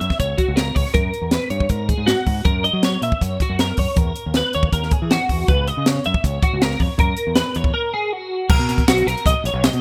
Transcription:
0.00 F#2 E5, closed hi-hat
0.10 kick, snare
0.19 C#2 C#5, kick, closed hi-hat
0.38 F#4, kick, closed hi-hat
0.48 C#2
0.56 A#4, snare, closed hi-hat
0.75 C#2 C#5, kick, open hi-hat
0.86 snare
0.94 F#2 A#4, kick, closed hi-hat
1.14 closed hi-hat
1.22 E2
1.31 B4, snare, closed hi-hat
1.50 G2 C#5, closed hi-hat
1.60 kick
1.69 G#2 A#4, kick, closed hi-hat
1.88 G#4, kick, closed hi-hat
1.98 G#2
2.06 F#4, snare, closed hi-hat
2.26 G#2, kick, open hi-hat
2.45 F#2 A#4, kick, closed hi-hat
2.64 D#5, closed hi-hat
2.73 F#3
2.83 C#5, snare, closed hi-hat
3.02 A#2 E5, closed hi-hat
3.12 kick
3.21 F#2 C#5, kick, closed hi-hat
3.40 F#4, kick, closed hi-hat
3.49 F#2
3.59 A#4, snare, closed hi-hat
3.77 F#2 C#5, kick, open hi-hat
3.96 E2 A#4, kick, closed hi-hat
4.16 closed hi-hat
4.26 D#2
4.34 B4, snare, closed hi-hat
4.53 D#2 C#5, closed hi-hat
4.63 kick
4.72 D#2 A#4, kick, closed hi-hat
4.83 snare
4.91 G#4, kick, closed hi-hat
5.02 E3
5.11 F#4, snare, closed hi-hat
5.29 E2, kick, open hi-hat
5.48 C#2 B4, kick, closed hi-hat
5.67 D#5, closed hi-hat
5.77 C#3
5.86 C#5, snare, closed hi-hat
6.04 F#2 E5, closed hi-hat
6.14 kick
6.24 C#2 C#5, kick, closed hi-hat
6.42 F#4, kick, closed hi-hat
6.53 C#2
6.62 A#4, snare, closed hi-hat
6.71 snare
6.79 F2 C#5, kick, open hi-hat
6.98 F#2 A#4, kick, closed hi-hat
7.17 closed hi-hat
7.27 E2
7.35 B4, snare, closed hi-hat
7.55 E2 C#5, closed hi-hat
7.64 kick
7.74 A#4
7.94 G#4
8.13 F#4
8.50 B1 A#4, kick, crash
8.59 B2
8.69 snare, closed hi-hat
8.78 kick, closed hi-hat
8.88 B1 F#4, snare, closed hi-hat
8.98 closed hi-hat
9.06 B1 A#4, snare, closed hi-hat
9.17 closed hi-hat
9.26 B1 D#5, kick, closed hi-hat
9.44 A#1 C#5, closed hi-hat
9.53 B1
9.64 D#5, snare, closed hi-hat
9.73 B2, closed hi-hat

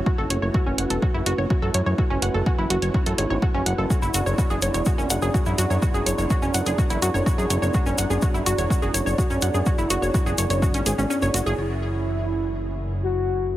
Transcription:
Already playing: F#2 A3 C#4 E4 F#4
0.06 F#4 B4, kick
0.18 F#1 A4
0.30 F#1 C#5, closed hi-hat
0.42 F#1 C#5
0.54 F#4, kick
0.66 F#1 C#4
0.78 F#1 F#5, closed hi-hat
0.90 E1 A4, closed hi-hat
1.02 F#4, kick
1.14 F#1 E4
1.26 F#1 F#4, closed hi-hat
1.38 F#1 C#5
1.50 F#4, kick
1.62 F#2 A4
1.74 F#2 C#5, closed hi-hat
1.86 F#2 C#5
1.98 F#4, kick
2.10 F#1 C#4
2.22 F#1 F#5, closed hi-hat
2.34 F#1 A4
2.46 F#4, kick
2.58 F#1 E4
2.70 F#1 F#4, closed hi-hat
2.82 F#1 C#5, closed hi-hat
2.94 F#4, kick
3.06 F#2 A4, closed hi-hat
3.18 G#1 C#5, closed hi-hat
3.30 G#1 C#5
3.42 F#4, kick
3.54 F#1 C#4
3.66 F#1 F#5, closed hi-hat
3.78 F#1 A4
3.90 B3 D4 F#4 G#4 D5, kick, shaker
4.02 F#1 E4, shaker
4.14 F#1 F#4, closed hi-hat, shaker
4.26 F#1 C#5, shaker
4.38 F#4, kick, shaker
4.50 F#1 G#4, shaker
4.62 F#1 C#5, closed hi-hat, shaker
4.74 E1 C#5, closed hi-hat, shaker
4.85 F#4, kick, shaker
4.98 F#1 C#4, shaker
5.10 F#1 F#5, closed hi-hat, shaker
5.22 F#1 G#4, shaker
5.34 F#4, kick, shaker
5.46 F#2 E4, shaker
5.58 F#2 F#4, closed hi-hat, shaker
5.70 F#2 C#5, shaker
5.82 F#4, kick, shaker
5.94 F#1 G#4, shaker
6.06 F#1 C#5, closed hi-hat, shaker
6.18 F#1 C#5, shaker
6.30 F#4, kick, shaker
6.42 F#1 C#4, shaker
6.54 F#1 F#5, closed hi-hat, shaker
6.66 F#1 G#4, closed hi-hat, shaker
6.78 F#4, kick, shaker
6.90 F#1 E4, closed hi-hat, shaker
7.02 F#2 F#4, closed hi-hat, shaker
7.14 F#1 C#5, shaker
7.26 F#4, kick, shaker
7.38 F#2 G#4, shaker
7.50 F#1 C#5, closed hi-hat, shaker
7.62 F#1 C#5, shaker
7.74 F#4, kick, shaker
7.86 F#1 C#4, shaker
7.98 F#1 F#5, closed hi-hat, shaker
8.10 F#1 G#4, shaker
8.22 F#4, kick, shaker
8.34 F#1 E4, shaker
8.46 F#1 F#4, closed hi-hat, shaker
8.58 E1 C#5, closed hi-hat, shaker
8.70 F#4, kick, shaker
8.82 F#1 G#4, shaker
8.94 F#1 C#5, closed hi-hat, shaker
9.06 F#1 C#5, shaker
9.18 F#4, kick, shaker
9.30 F#2 C#4, shaker
9.42 F#2 F#5, closed hi-hat, shaker
9.54 F#2 G#4, shaker
9.66 F#4, kick, shaker
9.78 F#1 E4, shaker
9.90 F#1 F#4, closed hi-hat, shaker
10.02 F#1 C#5, shaker
10.14 F#4, kick, shaker
10.26 F#1 G#4, shaker
10.38 F#1 C#5, closed hi-hat, shaker
10.50 F#1 C#5, closed hi-hat, shaker
10.62 F#4, kick, shaker
10.74 G#1 C#4, closed hi-hat, shaker
10.86 G#1 G#4, closed hi-hat, shaker
10.98 G#1 C#4, shaker
11.10 C#4, shaker
11.22 F#1 C#5, shaker
11.34 F#1 F#4, closed hi-hat, shaker
11.46 F#1 G#4, shaker
11.58 F#1 F#2 A3 C#4 E4 F#4 C#5, crash
13.02 F#4

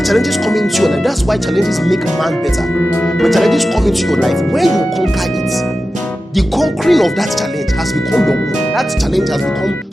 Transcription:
Already playing: F#2 B4
0.30 B3 D#4 F#4, closed hi-hat
0.73 F#2 A#3 C#4 F#4 E5, snare, closed hi-hat
0.97 E5
1.18 B1, kick, closed hi-hat
1.40 A#4
1.62 B3 D#4 F#4 B4, closed hi-hat
2.05 B3 D#4 F#4 C#5, snare, closed hi-hat
2.48 E2 B4, kick, closed hi-hat
2.92 B3 E4 G#4, closed hi-hat
3.33 B3 E4 G#4 E5, snare, closed hi-hat
3.58 E5
3.77 F#2, kick, closed hi-hat
4.01 B4
4.21 A#3 C#4 F#4 C#5, closed hi-hat
4.61 A#3 C#4 F#4 F#5, snare, closed hi-hat
5.05 B1 D#5, kick, closed hi-hat
5.51 B3 D#4 F#4, closed hi-hat
5.95 B3 D#4 F#4, snare, closed hi-hat
6.38 G#1, kick, closed hi-hat
6.61 A#4
6.81 B3 D#4 G#4 B4, closed hi-hat
7.25 B3 D#4 G#4 C#5, snare, closed hi-hat
7.68 B1 B4, kick, closed hi-hat
8.11 B3 D#4 F#4, closed hi-hat
8.53 B3 D#4 F#4 D#5, snare, closed hi-hat
8.77 D#5
8.97 C#2, kick, closed hi-hat
9.19 A#4
9.40 G#3 C#4 F4 B4, closed hi-hat

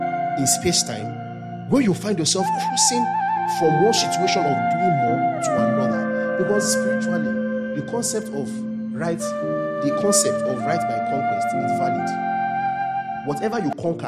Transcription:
Already playing: F5
2.39 G5
2.46 A5
2.55 G5
2.63 A5
2.70 G5
2.78 A5
2.88 G5
2.94 A5
3.04 G5
3.14 A5
3.20 G5
3.29 A5
3.37 G5
3.46 A5
3.54 G5
3.89 G5
3.97 F5
5.38 D5
5.58 A3
5.93 C5
9.20 D5
10.60 F5
11.98 G5

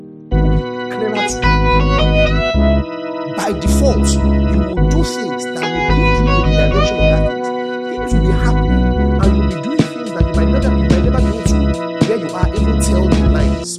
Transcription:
0.31 G#1 B3 F#4 B4
1.17 G#4
1.30 G#1
1.43 G#1 B4
1.72 G#1
1.81 C#5
1.99 G#1 D#5
2.27 G#1 E5
2.54 C#2 D#4 E4 B4
3.52 C#2
3.66 C#2
3.94 C#2
4.22 C#2
4.49 C#2
4.77 G#1 B3 F#4 B4
5.63 G#4
5.75 G#1
5.88 G#1 B4
6.16 G#1
6.27 C#5
6.44 G#1 D#5
6.72 G#1 D#5
7.00 G#1
7.98 G#1
8.12 G#1
8.40 G#1
8.67 B1
8.96 C#2
9.23 C#2 E4 B4 D#5, kick, closed hi-hat
9.51 closed hi-hat
9.79 snare, closed hi-hat
10.06 closed hi-hat
10.20 C#2, kick
10.34 C#2, closed hi-hat
10.62 C#2, closed hi-hat
10.90 C#2, snare, closed hi-hat
11.04 kick
11.18 C#2, kick, open hi-hat
11.46 C#2, kick, closed hi-hat
11.74 closed hi-hat
12.01 snare, closed hi-hat
12.29 closed hi-hat
12.43 C#2, kick
12.56 C#2, closed hi-hat
12.84 C#2, closed hi-hat
13.12 C#2 G#5, snare, closed hi-hat
13.26 E5, kick
13.40 C#2, kick, open hi-hat

